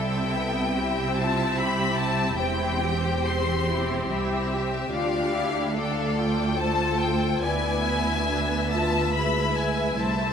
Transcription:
Already playing: double bass section C2, cello section C3, viola section C4 E4, violin section A4 E5 G5
0.35 viola section B3
0.74 viola section C4 G4, violin section E4 E5
1.17 viola section F4, violin section A5
1.56 viola section E4, violin section G4 B5
1.97 violin section A5
2.38 double bass section E1, cello section E2, viola section C4 E4, violin section G4 C5 G5
2.83 viola section G4
3.26 viola section C4 G4, violin section C6
3.70 viola section E4
4.10 double bass section C2, cello section C2, viola section E4, violin section E5
4.51 viola section G4
4.92 cello section D2, double bass section D2, viola section D4 F4, violin section D5 F5
5.33 viola section E4
5.74 viola section A3 D4, violin section A4 D5
5.82 violin section G5
5.91 violin section F5
6.01 violin section E5
6.08 violin section F5
6.15 viola section F4, violin section G5
6.57 viola section F4, violin section A4 C5 A5
7.01 violin section G5
7.42 double bass section D2, cello section D2, viola section B3 E4, violin section B4 D5 G#5
7.84 violin section E5
8.28 viola section B3 D4, violin section B4
8.71 viola section F4, violin section A5
9.14 viola section G#3 E4, violin section B4 B5
9.56 violin section G#5
9.97 cello section C2, double bass section C2, viola section A3, violin section C5 E5 A5

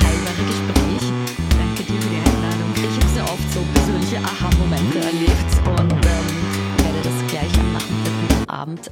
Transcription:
0.01 fingered electric bass G2, kick, crash
0.27 ride
0.38 fingered electric bass G2
0.51 ride
0.76 fingered electric bass G2, kick, snare, ride
1.01 fingered electric bass B2, ride
1.27 ride
1.38 fingered electric bass E2
1.51 fingered electric bass A2, kick, ride
1.76 ride
1.89 fingered electric bass A2
2.01 ride
2.26 fingered electric bass A2, kick, snare, ride
2.51 ride
2.76 fingered electric bass A2, ride
3.01 fingered electric bass D2, kick, ride
3.27 ride
3.39 fingered electric bass D2
3.52 ride
3.76 fingered electric bass D2, kick, snare, ride
4.02 fingered electric bass G2, ride
4.27 ride
4.40 fingered electric bass C2
4.52 fingered electric bass E2, kick, ride
4.77 ride
4.90 fingered electric bass E3
5.02 ride
5.27 fingered electric bass E2, kick, snare
5.52 kick
5.65 mid tom
5.78 fingered electric bass E3, floor tom
5.90 floor tom
6.03 fingered electric bass G2, kick, crash
6.28 ride
6.41 fingered electric bass G2
6.53 ride
6.78 fingered electric bass G2, kick, snare, ride
7.04 fingered electric bass B2, ride
7.29 ride
7.42 fingered electric bass F2
7.54 fingered electric bass A2, kick, ride
7.80 ride
7.92 fingered electric bass A2
8.05 ride
8.30 fingered electric bass A2, kick, snare, ride

